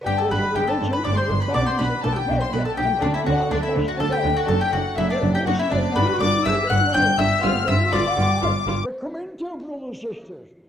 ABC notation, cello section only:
X:1
M:3/4
L:1/8
Q:1/4=122
K:G
V:1 name="Cello section" clef=bass
G,, G,, G,, G,, G,, G,, | B,, B,, B,, B,, B,, B,, | D, D, D, D, D, D, | F,, F,, F,, F,, F,, F,, |
G,, G,, G,, G,, G,, G,, | G,, G,, G,, G,, G,, G,, |]